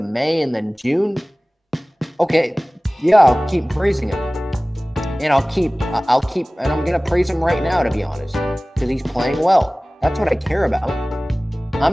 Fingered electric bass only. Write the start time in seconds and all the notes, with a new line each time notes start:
3.28 D2
3.71 C#2
4.13 B1
4.54 A1
4.97 B1
5.38 A1
6.65 D2
7.08 C#2
7.51 B1
7.92 G1
8.35 A1
8.77 G1
10.03 D2
10.47 C#2
10.89 B1
11.30 A1
11.73 B1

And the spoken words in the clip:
May and then June, okay, yeah, I'll keep praising him. And I'll keep, I'll keep, and I'm to praise him right now, to be honest, because he's playing well. That's what I care about. I'm